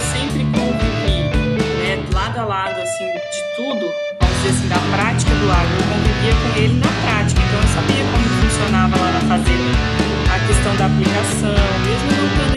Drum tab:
CC |----------------|x---------------|x---------------|--------------x-|
RD |----------------|----------------|--x-x-x-x-x-x-x-|x-x-x-x-x-x-x---|
HH |x-x-x-x-x-x-x-x-|----------------|----------------|----------------|
SD |----o-------o---|----------------|----o-------o---|----o-------o---|
BD |------o-o-o-----|o---------------|o-------o-o---o-|o-------o-o---o-|

CC |----------------|----------------|
RD |--x-x-x-x-x-x-x-|x-x-x-x-x-x-x---|
HH |----------------|----------------|
SD |----o-------o---|----o-------o---|
BD |o-------o-o---o-|o-------o-----oo|